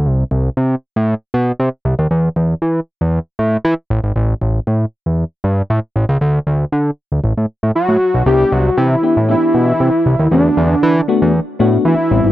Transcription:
<<
  \new Staff \with { instrumentName = "Analog synth lead" } { \time 4/4 \key c \lydian \tempo 4 = 117 r1 | r1 | r1 | r2. fis'4 |
g'8 fis'8 e'4 e'2 | d'2 r4 e'4 | }
  \new Staff \with { instrumentName = "FM electric piano" } { \time 4/4 \key c \lydian r1 | r1 | r1 | r1 |
<b d' e' g'>8 r4 <b d' e' g'>16 r16 <b d' dis' e' g'>4 r4 | <a b d' fis'>8 r4 <a b d' fis'>8 r8 <a b d' fis'>8 r8 <g b c' e'>8 | }
  \new Staff \with { instrumentName = "Analog synth bass" } { \clef bass \time 4/4 \key c \lydian c,8 c,8 c8 r16 a,8 r16 b,8 c16 r16 c,16 ees,16 | e,8 e,8 e8 r16 e,8 r16 a,8 e16 r16 a,,16 gis,,16 | a,,8 a,,8 a,8 r16 e,8 r16 g,8 a,16 r16 a,,16 cis,16 | d,8 d,8 d8 r16 d,16 a,,16 a,16 r16 a,16 r16 a,16 r16 b,,16 |
c,8 c,8 c8 r16 a,8 r16 b,8 c16 r16 c,16 dis,16 | e,8 e,8 e8 r16 e,8 r16 a,8 e16 r16 a,,16 gis,,16 | }
>>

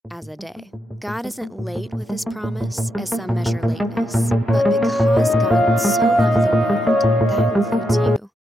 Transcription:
<<
  \new Staff \with { instrumentName = "Soft synth lead" } { \time 4/4 \key bes \minor \tempo 4 = 88 r1 | r2 r8 des''4 ees''8 | f''4 ees''4 des''4 r8 aes'8 | }
  \new Staff \with { instrumentName = "Analog synth bass" } { \clef bass \time 4/4 \key bes \minor bes,16 bes,16 aes16 bes16 bes,16 bes,16 bes,16 aes16 bes16 bes,16 bes,16 bes,16 aes16 bes16 bes,16 bes,16 | bes,16 aes16 bes16 bes,16 bes,16 bes,16 aes16 bes16 bes,16 bes,16 bes,16 aes16 bes16 bes,16 bes,16 bes,16 | bes,16 bes,16 aes16 bes16 bes,16 bes,16 bes,16 aes16 bes16 bes,16 bes,16 bes,16 aes16 bes16 bes,16 bes,16 | }
>>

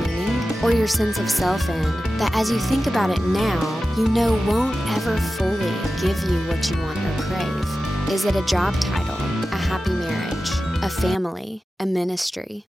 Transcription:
<<
  \new Staff \with { instrumentName = "Glockenspiel" } { \time 5/4 \key a \mixolydian \tempo 4 = 134 b'''4 a'''4 g'''4 g'''4 e'''4 | d'''4. d'''2 r4. | e'''4 g'''4 g'''4 a'''2 | fis'''4 e'''4 d'''2~ d'''8 r8 |
e'''4 g'''4 g'''8. fis'''16 e'''8. e'''16 fis'''4 | }
  \new Staff \with { instrumentName = "Clean electric guitar" } { \time 5/4 \key a \mixolydian a'8 b'4 a'8 d''8 b'4 cis''8 b'8 a'8 | fis'4 r8 cis'4 d''4 b'8 a'4 | a'8 b'4 a'8 d''8 b'4 cis''8 b'8 a'8 | fis'4 r8 cis''4 d''4 b'8 a'4 |
a'8 b'4 a'8 d''8 b'4 cis''8 b'8 a'8 | }
  \new Staff \with { instrumentName = "Overdriven electric guitar" } { \time 5/4 \key a \mixolydian r8 <e g cis' e'>8 <e g cis' e'>8 r4 <e g cis' e'>8 <e g cis' e'>8 r4 <e g cis' e'>8 | r8 <b, fis b d'>8 <b, fis b d'>8 r4 <b, fis b d'>8 <b, fis b d'>8 r4 <b, fis b d'>8 | r8 <e g cis' e'>8 <e g cis' e'>8 r4 <e g cis' e'>8 <e g cis' e'>8 r4 <e g cis' e'>8 | r8 <d g b d'>8 <d g b d'>8 r4 <d g b d'>8 <d g b d'>8 r4 <d g b d'>8 |
r8 <e g cis' e'>8 <e g cis' e'>8 r4 <e g cis' e'>8 <e g cis' e'>8 r4 <e g cis' e'>8 | }
  \new Staff \with { instrumentName = "Fingered electric bass" } { \clef bass \time 5/4 \key a \mixolydian a,,16 r16 cis,16 a,8 e,8 r16 a,16 r16 a,16 r16 g,,16 e,16 r16 e,8 r16 a,8 | b,,16 r16 b,16 b,,8 fis,8. fis,8 b,,8 r8 d,16 r16 b,16 b,,8. | a,,16 r16 cis,16 a,8 e,8 r16 a,16 r16 a,16 r16 g,,16 e,16 r16 e,8 r16 d,8 | g,,16 r16 g,16 g,,8 d,8. d,8 g,,8 r8 b,,16 r16 g,16 b,,8. |
a,,16 r16 cis,16 a,8 e,8 r16 a,16 r16 a,16 r16 g,,16 e,16 r16 e,8 r16 a,8 | }
  \new DrumStaff \with { instrumentName = "Drums" } \drummode { \time 5/4 <cymc bd>8 <cymr sn>8 <cymr sn>8 <bd cymr>8 <bd cymr>8 cymr8 <cymr sn>8 <bd cymr>8 <bd cymr sn>8 <bd cymr>8 | <bd cymr>8 cymr8 <cymr sn>8 cymr8 <bd cymr sn>8 <cymr sn>8 <cymr sn>8 <bd cymr>8 <bd cymr>8 <bd cymr>8 | <cymc bd>8 <cymr sn>8 <cymr sn>8 <bd cymr>8 <bd cymr>8 cymr8 <cymr sn>8 <bd cymr sn>8 <bd cymr sn>8 <bd cymr sn>8 | <bd cymr>8 cymr8 <cymr sn>8 cymr8 <bd cymr sn>8 <cymr sn>8 <cymr sn>8 <bd cymr>8 <bd cymr>8 <bd cymr sn>8 |
<cymc bd>8 cymr8 <cymr sn>8 <bd cymr sn>8 <bd cymr>8 <cymr sn>8 <cymr sn>8 <bd cymr>8 <bd cymr sn>8 <bd cymr>8 | }
>>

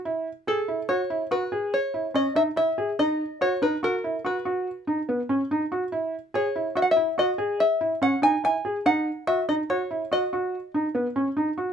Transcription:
<<
  \new Staff \with { instrumentName = "Five-string banjo" } { \time 7/4 \key b \major \tempo 4 = 143 r4 a'4 cis''4 b'4 cis''4 dis''8 e''8 e''4 | dis''4 cis''8 b'8 ais'4 b'4. r2 r8 | r4 cis''4 \tuplet 3/2 { e''16 fis''16 e''4 } dis''4 e''4 fis''8 gis''8 gis''4 | fis''4 e''8 dis''8 cis''4 dis''4. r2 r8 | }
  \new Staff \with { instrumentName = "Felt piano" } { \time 7/4 \key b \major e'4 gis'8 e'8 fis'8 e'8 fis'8 gis'4 e'8 cis'8 dis'8 e'8 gis'8 | dis'4 fis'8 dis'8 fis'8 e'8 fis'8 fis'4 dis'8 b8 cis'8 dis'8 fis'8 | e'4 gis'8 e'8 fis'8 e'8 fis'8 gis'4 e'8 cis'8 dis'8 e'8 gis'8 | dis'4 fis'8 dis'8 fis'8 e'8 fis'8 fis'4 dis'8 b8 cis'8 dis'8 fis'8 | }
>>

